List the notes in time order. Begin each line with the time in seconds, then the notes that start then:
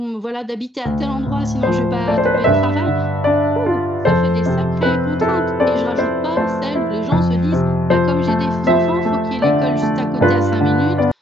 0.85 D2
1.26 A2
1.63 F3 C5
2.08 A3 D5
2.18 C5
2.25 B4
2.34 C5
2.44 G2 B4 E5
2.87 D3
3.24 D4 D5
3.66 F4
4.05 F2 A4 C5
4.46 C3
4.83 C4 B4
5.21 E4 A4
5.60 C4 A4 D5
5.98 E4 C5
6.37 A3 C5
6.75 E4
7.12 F2
7.52 C3
7.90 F3 C5
8.28 A3
8.67 F3 C5 E5
9.05 A3
9.42 D3 D5
9.82 A3
10.21 G2 F4 B4
10.61 D3
10.98 B3 D5